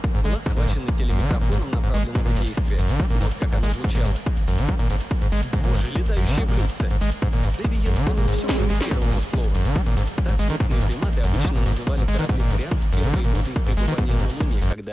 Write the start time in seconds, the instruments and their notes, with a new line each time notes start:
0.04 kick, closed hi-hat, shaker
0.15 sub bass G#1, acid bass G#2, closed hi-hat
0.25 sub bass G#1, acid bass G#3, open hi-hat, shaker
0.30 closed hi-hat
0.36 closed hi-hat, shaker
0.46 acid bass G#2, kick, closed hi-hat, shaker
0.57 sub bass G#1, acid bass A#2, closed hi-hat
0.67 sub bass G#1, acid bass F#2, open hi-hat, shaker
0.78 closed hi-hat, shaker
0.88 kick, closed hi-hat, shaker
0.99 sub bass G#1, closed hi-hat
1.10 sub bass G#1, acid bass F#2, open hi-hat, shaker
1.20 sub bass G#1, acid bass D#3, closed hi-hat, shaker
1.31 acid bass G#3, kick, closed hi-hat, shaker
1.41 sub bass G#1, acid bass A#2, closed hi-hat
1.52 sub bass G#1, acid bass G#2, open hi-hat, shaker
1.62 closed hi-hat, shaker
1.73 kick, closed hi-hat, shaker
1.84 sub bass G#1, acid bass G#2, closed hi-hat
1.94 sub bass G#1, acid bass G#3, open hi-hat, shaker
1.99 closed hi-hat
2.05 closed hi-hat, shaker
2.15 acid bass G#2, kick, closed hi-hat, ride, shaker
2.26 sub bass G#1, acid bass A#2, closed hi-hat, ride
2.36 sub bass G#1, acid bass F#2, open hi-hat, ride, shaker
2.47 closed hi-hat, ride, shaker
2.57 kick, closed hi-hat, ride, shaker
2.68 sub bass G#1, closed hi-hat, ride
2.79 sub bass G#1, acid bass F#2, open hi-hat, ride, shaker
2.89 sub bass G#1, acid bass D#3, closed hi-hat, ride, shaker
3.00 acid bass G#3, kick, closed hi-hat, ride, shaker
3.10 sub bass G#1, acid bass A#2, closed hi-hat, ride
3.21 sub bass G#1, acid bass G#2, open hi-hat, ride, shaker
3.31 closed hi-hat, ride, shaker
3.42 kick, closed hi-hat, ride, shaker
3.53 sub bass G#1, acid bass G#2, closed hi-hat, ride
3.63 sub bass G#1, acid bass G#3, open hi-hat, ride, shaker
3.68 closed hi-hat
3.74 closed hi-hat, ride, shaker
3.84 acid bass G#2, kick, closed hi-hat, ride, shaker
3.95 sub bass G#1, acid bass A#2, closed hi-hat, ride
4.05 sub bass G#1, acid bass F#2, open hi-hat, ride, shaker
4.16 closed hi-hat, ride, shaker
4.26 kick, closed hi-hat, ride, shaker
4.37 sub bass G#1, closed hi-hat, ride
4.48 sub bass G#1, acid bass F#2, open hi-hat, ride, shaker
4.58 sub bass G#1, acid bass D#3, closed hi-hat, ride, shaker
4.69 acid bass G#3, kick, closed hi-hat, ride, shaker
4.79 sub bass G#1, acid bass A#2, closed hi-hat, ride
4.90 sub bass G#1, acid bass G#2, open hi-hat, ride, shaker
5.01 closed hi-hat, ride, shaker
5.11 kick, closed hi-hat, ride, shaker
5.22 sub bass G#1, acid bass G#2, closed hi-hat, ride
5.32 sub bass G#1, acid bass G#3, open hi-hat, ride, shaker
5.37 closed hi-hat
5.43 closed hi-hat, ride, shaker
5.53 acid bass G#2, kick, closed hi-hat, ride, shaker
5.64 sub bass G#1, acid bass A#2, closed hi-hat, ride
5.74 sub bass G#1, acid bass F#2, open hi-hat, ride, shaker
5.85 closed hi-hat, ride, shaker
5.95 kick, closed hi-hat, ride, shaker
6.06 sub bass G#1, closed hi-hat, ride
6.17 sub bass G#1, acid bass F#2, open hi-hat, ride, shaker
6.27 sub bass G#1, acid bass D#3, closed hi-hat, ride, shaker
6.38 acid bass G#3, kick, closed hi-hat, ride, shaker
6.48 sub bass G#1, acid bass A#2, closed hi-hat, ride
6.59 sub bass G#1, acid bass G#2, open hi-hat, ride, shaker
6.70 closed hi-hat, ride, shaker
6.80 kick, closed hi-hat, ride, shaker
6.91 sub bass G#1, acid bass G#2, closed hi-hat, ride
7.01 sub bass G#1, acid bass G#3, open hi-hat, ride, shaker
7.06 closed hi-hat
7.12 closed hi-hat, ride, shaker
7.22 acid bass G#2, kick, closed hi-hat, ride, shaker
7.33 sub bass G#1, acid bass A#2, closed hi-hat, ride
7.43 sub bass G#1, acid bass F#2, open hi-hat, ride, shaker
7.54 closed hi-hat, ride, shaker
7.64 kick, closed hi-hat, ride, shaker
7.75 sub bass G#1, closed hi-hat, ride
7.86 sub bass G#1, acid bass F#2, open hi-hat, ride, shaker
7.96 sub bass G#1, acid bass D#3, closed hi-hat, ride, shaker
8.07 acid bass G#3, kick, closed hi-hat, ride, swell, shaker
8.17 sub bass G#1, acid bass A#2, closed hi-hat, ride
8.28 sub bass G#1, acid bass G#2, open hi-hat, ride, shaker
8.38 closed hi-hat, ride, shaker
8.49 kick, snare, closed hi-hat, ride, shaker
8.60 sub bass G#1, acid bass G#2, closed hi-hat, ride
8.70 sub bass G#1, acid bass G#3, open hi-hat, ride, shaker
8.75 closed hi-hat
8.81 snare, closed hi-hat, ride, shaker
8.91 acid bass G#2, kick, closed hi-hat, ride, shaker
9.02 sub bass G#1, acid bass A#2, closed hi-hat, ride
9.12 sub bass G#1, acid bass F#2, open hi-hat, ride, shaker
9.23 closed hi-hat, ride, shaker
9.33 kick, closed hi-hat, ride, shaker
9.44 sub bass G#1, closed hi-hat, ride
9.55 sub bass G#1, acid bass F#2, open hi-hat, ride, shaker
9.65 sub bass G#1, acid bass D#3, closed hi-hat, ride, shaker
9.76 acid bass G#3, kick, closed hi-hat, ride, shaker
9.86 sub bass G#1, acid bass A#2, closed hi-hat, ride
9.97 sub bass G#1, acid bass G#2, open hi-hat, ride, shaker
10.07 closed hi-hat, ride, shaker
10.18 kick, closed hi-hat, ride, shaker
10.29 sub bass G#1, acid bass G#2, closed hi-hat, ride
10.39 sub bass G#1, acid bass G#3, open hi-hat, ride, shaker
10.44 closed hi-hat
10.50 acid bass D#3, closed hi-hat, ride, shaker
10.60 acid bass G#2, kick, closed hi-hat, ride, shaker
10.71 sub bass G#1, acid bass A#2, closed hi-hat, ride
10.81 sub bass G#1, acid bass F#2, open hi-hat, ride, shaker
10.92 closed hi-hat, ride, shaker
11.02 kick, closed hi-hat, ride, shaker
11.13 sub bass G#1, closed hi-hat, ride
11.24 sub bass G#1, acid bass F#2, open hi-hat, ride, shaker
11.34 sub bass G#1, acid bass D#3, closed hi-hat, ride, shaker
11.45 acid bass G#3, kick, closed hi-hat, ride, shaker
11.55 sub bass G#1, acid bass A#2, closed hi-hat, ride
11.66 sub bass G#1, acid bass G#2, open hi-hat, ride, shaker
11.76 closed hi-hat, ride, shaker
11.87 kick, closed hi-hat, ride, shaker
11.98 sub bass G#1, acid bass G#2, closed hi-hat, ride
12.08 sub bass G#1, acid bass G#3, open hi-hat, ride, shaker
12.13 closed hi-hat
12.19 acid bass D#3, closed hi-hat, ride, shaker
12.29 acid bass G#2, kick, closed hi-hat, ride, shaker
12.40 sub bass G#1, acid bass A#2, closed hi-hat, ride
12.50 sub bass G#1, acid bass F#2, open hi-hat, ride, shaker
12.61 closed hi-hat, ride, shaker
12.71 kick, closed hi-hat, ride, shaker
12.82 sub bass G#1, closed hi-hat, ride
12.93 sub bass G#1, acid bass F#2, open hi-hat, ride, shaker
13.03 sub bass G#1, acid bass D#3, closed hi-hat, ride, shaker
13.14 acid bass G#3, kick, closed hi-hat, ride, shaker
13.24 sub bass G#1, acid bass A#2, closed hi-hat, ride
13.35 sub bass G#1, acid bass G#2, open hi-hat, ride, shaker
13.45 closed hi-hat, ride, shaker
13.56 kick, closed hi-hat, ride, shaker
13.67 sub bass G#1, acid bass G#2, closed hi-hat, ride
13.77 sub bass G#1, acid bass G#3, open hi-hat, ride, shaker
13.82 closed hi-hat
13.88 acid bass D#3, closed hi-hat, ride, shaker
13.98 acid bass G#2, kick, closed hi-hat, ride, shaker
14.09 sub bass G#1, acid bass A#2, closed hi-hat, ride
14.19 sub bass G#1, acid bass F#2, open hi-hat, ride, shaker
14.30 closed hi-hat, ride, shaker
14.40 kick, closed hi-hat, ride, shaker
14.51 sub bass G#1, closed hi-hat, ride
14.62 sub bass G#1, acid bass F#2, open hi-hat, ride, shaker